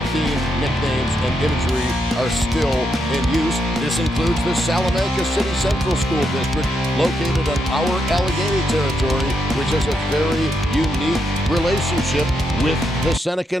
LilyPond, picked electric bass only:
\new Staff \with { instrumentName = "Picked electric bass" } { \clef bass \time 4/4 \key bes \lydian \tempo 4 = 146 bes,,8 f,,4 d,,4. f,,4 | bes,,8 bes,,8 bes,,8 f,,8 bes,,4 d,8 bes,,8 | bes,,4 bes,,8 bes,,8 bes,,8 bes,,8 bes,,8 d,8 | c,8 c,8 c,8 g,,8 c,4 f,8 c,8 |
c,4 c,8 c,8 c,8 c,8 c,8 fis,,8 | g,,8 g,,8 g,,8 d,,8 g,,4 c,8 g,,8 | g,,4 g,,8 g,,8 g,,8 g,,8 g,,8 g,,8 | f,,8 f,,8 f,,8 c,8 f,,4 bes,,8 f,,8 | }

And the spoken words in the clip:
themed nicknames and imagery are still in use. This includes the Salamanca City Central School District, located on our Allegheny territory, which has a very unique relationship with the Seneca